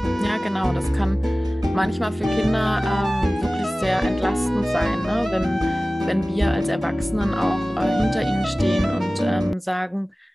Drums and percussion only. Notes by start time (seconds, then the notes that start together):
0.03 kick, snare
0.23 cross-stick, snare
0.44 snare
0.63 kick, snare
0.83 kick, cross-stick, snare
1.03 snare
1.23 snare
1.43 kick, snare
1.62 kick, cross-stick, snare
1.83 snare
2.02 snare
2.22 kick, snare
2.42 kick, cross-stick, snare
2.62 snare
2.82 cross-stick, snare
3.02 kick, snare
3.22 kick, snare
3.43 cross-stick, snare
3.62 snare
3.82 kick, snare
4.02 kick, cross-stick, snare
4.22 snare
4.41 snare
4.61 kick, snare
4.80 kick, cross-stick, snare
5.01 snare
5.21 snare
5.41 kick, snare
5.61 kick, cross-stick, snare
5.81 snare
6.01 cross-stick, snare
6.21 kick, snare
6.40 kick, snare
6.60 cross-stick, snare
6.80 snare
7.00 kick, snare
7.20 kick, cross-stick, snare
7.40 snare
7.60 snare
7.80 kick, snare
8.00 kick, cross-stick, snare
8.19 snare
8.39 snare
8.59 kick, snare
8.79 kick, cross-stick, snare
8.99 snare
9.19 cross-stick, snare
9.39 kick, snare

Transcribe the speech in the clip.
ja, genau. Das kann manchmal für Kinder ähm, wirklich sehr entlastend sein, ne? wenn wenn wir als Erwachsenen auch äh, hinter ihnen stehen und ähm, sagen,